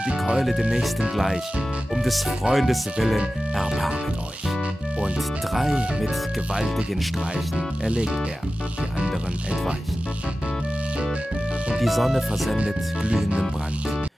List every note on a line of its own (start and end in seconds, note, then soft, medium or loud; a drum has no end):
0.09 0.38 F#2 medium
0.09 0.35 D4 medium
0.09 0.35 F#4 medium
0.09 0.35 A4 medium
0.09 0.44 F#5 medium
0.09 high conga medium
0.09 short guiro medium
0.28 short guiro medium
0.46 1.04 A1 medium
0.46 0.83 C#5 medium
0.46 high conga soft
0.46 long guiro medium
0.82 0.88 C#4 medium
0.82 0.88 E4 medium
0.82 0.88 A4 medium
0.82 0.99 D5 medium
0.82 high conga medium
0.82 short guiro medium
0.99 1.19 C#4 medium
0.99 1.19 E4 medium
0.99 1.19 F#4 medium
0.99 1.08 C#5 medium
0.99 short guiro medium
1.18 1.33 E2 loud
1.18 1.52 E5 medium
1.18 low conga medium
1.18 long guiro medium
1.37 high conga soft
1.54 1.83 C#2 medium
1.54 1.79 C#4 medium
1.54 1.79 E4 medium
1.54 1.80 A4 medium
1.54 high conga medium
1.54 low conga medium
1.54 short guiro medium
1.73 short guiro medium
1.90 2.49 G1 medium
1.90 2.24 D5 medium
1.90 high conga soft
1.90 long guiro medium
2.25 2.33 D4 medium
2.25 2.33 G4 medium
2.25 2.34 B4 medium
2.25 2.33 F#5 medium
2.25 high conga medium
2.25 short guiro medium
2.44 2.64 D4 medium
2.44 2.65 G4 medium
2.44 2.65 B4 medium
2.44 2.78 F#5 loud
2.44 short guiro medium
2.62 2.77 D2 loud
2.62 low conga medium
2.62 long guiro medium
2.81 high conga soft
2.86 3.00 D5 medium
2.98 3.28 B1 medium
2.98 3.25 D4 medium
2.98 3.25 G4 medium
2.98 3.25 B4 medium
2.98 3.34 C#5 loud
2.98 high conga medium
2.98 short guiro medium
3.18 short guiro medium
3.35 3.93 D2 medium
3.35 4.40 D5 medium
3.35 high conga soft
3.35 long guiro medium
3.71 3.78 D4 medium
3.71 3.78 F#4 medium
3.71 3.78 A4 medium
3.71 high conga medium
3.71 short guiro medium
3.90 4.09 D4 medium
3.90 4.09 F#4 medium
3.90 4.09 A4 medium
3.90 high conga medium
3.90 short guiro medium
4.08 4.23 A1 loud
4.08 low conga medium
4.08 long guiro medium
4.25 high conga soft
4.43 4.73 F#2 medium
4.43 4.70 D4 medium
4.43 4.70 F#4 medium
4.43 4.70 B4 medium
4.43 high conga medium
4.43 short guiro medium
4.63 short guiro medium
4.80 5.38 D2 medium
4.80 5.15 D5 medium
4.80 high conga soft
4.80 long guiro medium
5.16 5.35 D4 medium
5.16 5.36 F#4 medium
5.16 5.36 A4 medium
5.16 5.38 D5 medium
5.16 high conga medium
5.16 short guiro medium
5.34 5.54 E5 medium
5.34 high conga medium
5.34 short guiro medium
5.52 5.81 A1 medium
5.52 5.92 F#5 loud
5.52 low conga medium
5.52 long guiro medium
5.71 5.77 D4 medium
5.71 5.77 F#4 medium
5.71 5.77 A4 medium
5.71 high conga soft
5.89 6.18 A1 medium
5.89 5.95 D4 medium
5.89 5.95 F#4 medium
5.89 5.95 A4 medium
5.89 6.08 D5 medium
5.89 high conga medium
5.89 short guiro medium
6.06 6.25 D4 medium
6.06 6.25 F#4 medium
6.06 6.25 A4 medium
6.06 6.42 C#5 medium
6.06 high conga medium
6.06 short guiro medium
6.25 6.83 A1 medium
6.25 high conga soft
6.25 long guiro medium
6.61 6.80 C#4 medium
6.61 6.80 E4 medium
6.61 6.80 A4 medium
6.61 high conga medium
6.61 short guiro medium
6.80 short guiro medium
6.97 7.27 E2 medium
6.97 low conga medium
6.97 long guiro medium
7.16 7.22 C#4 medium
7.16 7.22 E4 medium
7.16 7.23 A4 medium
7.16 high conga soft
7.34 7.63 E2 medium
7.34 7.40 C#4 medium
7.34 7.40 E4 medium
7.34 7.41 A4 medium
7.34 high conga medium
7.34 short guiro medium
7.52 7.70 C#4 medium
7.52 7.70 E4 medium
7.52 7.70 F#4 medium
7.52 high conga medium
7.52 short guiro medium
7.70 8.28 D2 medium
7.70 high conga soft
7.70 long guiro medium
8.07 8.25 D4 medium
8.07 8.25 F#4 medium
8.07 8.26 A4 loud
8.07 high conga medium
8.07 short guiro medium
8.25 short guiro medium
8.43 8.71 A1 medium
8.43 low conga medium
8.43 long guiro medium
8.60 8.66 D4 medium
8.60 8.67 F#4 medium
8.60 8.67 A4 medium
8.60 high conga soft
8.78 9.08 A1 medium
8.78 8.84 D4 medium
8.78 8.84 F#4 medium
8.78 8.84 A4 medium
8.78 high conga medium
8.78 short guiro medium
8.96 9.14 D4 medium
8.96 9.14 F#4 medium
8.96 9.15 B4 medium
8.96 high conga medium
8.96 short guiro medium
9.15 9.73 A1 loud
9.15 high conga soft
9.15 long guiro medium
9.50 9.70 C#4 medium
9.50 9.70 E4 medium
9.50 9.70 A4 medium
9.50 high conga medium
9.50 short guiro medium
9.69 high conga medium
9.69 short guiro medium
9.87 10.02 E2 medium
9.87 low conga medium
9.87 long guiro medium
10.05 10.21 A1 medium
10.05 10.12 C#4 medium
10.05 10.12 E4 medium
10.05 10.12 A4 medium
10.05 high conga soft
10.23 10.40 B1 medium
10.23 10.29 C#4 medium
10.23 10.30 E4 medium
10.23 10.30 G4 medium
10.23 high conga medium
10.23 short guiro medium
10.42 10.58 C#2 medium
10.42 10.60 C#4 medium
10.42 10.60 E4 medium
10.42 10.60 A4 medium
10.42 high conga medium
10.42 short guiro medium
10.60 11.17 D2 loud
10.60 10.95 D5 medium
10.60 high conga soft
10.60 long guiro medium
10.95 11.15 D4 medium
10.95 11.15 F#4 medium
10.95 11.15 A4 medium
10.95 11.13 B4 medium
10.95 high conga medium
10.95 short guiro medium
11.14 11.31 C#5 medium
11.14 short guiro medium
11.31 11.61 A1 loud
11.31 11.67 D5 medium
11.31 low conga medium
11.31 long guiro medium
11.50 11.56 D4 medium
11.50 11.57 F#4 medium
11.50 11.57 A4 medium
11.50 high conga soft
11.68 11.97 A1 medium
11.68 11.75 D4 medium
11.68 11.75 F#4 medium
11.68 11.75 B4 medium
11.68 11.86 D5 loud
11.68 high conga medium
11.68 short guiro medium
11.86 12.05 D4 medium
11.86 12.05 F#4 soft
11.86 12.05 B4 medium
11.86 12.20 E5 loud
11.86 short guiro medium
12.04 12.62 A1 loud
12.04 high conga soft
12.04 long guiro medium
12.22 12.30 C#5 medium
12.39 12.60 C#4 medium
12.39 12.60 E4 medium
12.39 12.60 A4 medium
12.39 13.26 C#5 medium
12.39 high conga medium
12.39 short guiro medium
12.58 high conga medium
12.58 short guiro medium
12.76 13.05 E2 medium
12.76 low conga medium
12.76 long guiro medium
12.94 13.01 C#4 medium
12.94 13.01 E4 medium
12.94 13.01 A4 medium
12.94 high conga soft
13.12 13.41 E2 medium
13.12 13.19 C#4 medium
13.12 13.19 E4 medium
13.12 13.19 A4 medium
13.12 high conga medium
13.12 low conga medium
13.12 short guiro medium
13.31 13.49 C#4 medium
13.31 13.49 E4 medium
13.31 13.49 G4 medium
13.31 short guiro medium
13.48 14.07 D2 loud
13.48 high conga soft
13.48 long guiro medium
13.85 14.04 D4 medium
13.85 14.04 F#4 medium
13.85 14.04 A4 medium
13.85 high conga medium
13.85 short guiro medium
14.03 high conga medium
14.03 short guiro medium